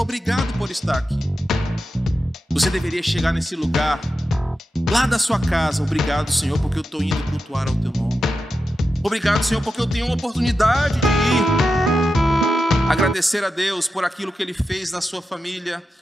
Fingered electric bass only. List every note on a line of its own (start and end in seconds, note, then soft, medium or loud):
0.27 0.36 F#2 medium
0.54 0.64 B1 medium
0.83 0.92 A1 medium
1.10 1.20 C#2 medium
1.24 1.35 F#1 medium
1.39 1.48 F#1 medium
1.50 1.62 G#1 medium
1.68 1.76 A1 medium
1.95 2.04 B1 medium
2.07 2.28 E1 loud
2.51 2.60 E2 medium
2.79 2.88 E1 medium
3.07 3.16 G#1 medium
3.18 3.40 E2 loud
3.63 3.72 E2 medium
4.04 4.31 D#1 medium
4.31 4.53 E1 medium
4.76 4.85 E2 medium
5.03 5.12 C#2 medium
5.32 5.41 B1 medium
5.43 5.65 E2 medium
5.72 5.93 G#1 medium
6.16 6.25 G#1 medium
6.27 6.39 E1 medium
6.43 6.52 F1 medium
6.56 6.77 F#1 medium
6.99 7.08 F#2 medium
7.27 7.36 F#1 medium
7.55 7.64 G#1 medium
7.67 7.89 A1 loud
7.95 8.17 B1 medium
8.51 8.73 D#1 medium
8.80 9.01 E1 medium
9.24 9.33 E2 medium
9.51 9.61 C#2 medium
9.79 9.89 B1 medium
10.08 10.17 E2 medium
10.35 10.45 E2 medium
10.63 10.73 D#1 medium
10.76 10.88 E1 medium
10.91 11.01 D#1 medium
11.04 11.37 E1 loud
11.47 11.57 G#1 loud
11.75 11.85 E1 medium
11.88 12.09 E2 loud
12.15 12.37 C#2 loud
12.71 12.92 B1 medium
12.98 13.15 D#1 medium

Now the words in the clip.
Obrigado por estar aqui. Você deveria chegar nesse lugar, lá da sua casa. Obrigado, Senhor, porque eu estou indo cultuar ao teu nome. Obrigado, Senhor, porque eu tenho uma oportunidade de ir. Agradecer a Deus por aquilo que Ele fez na sua família,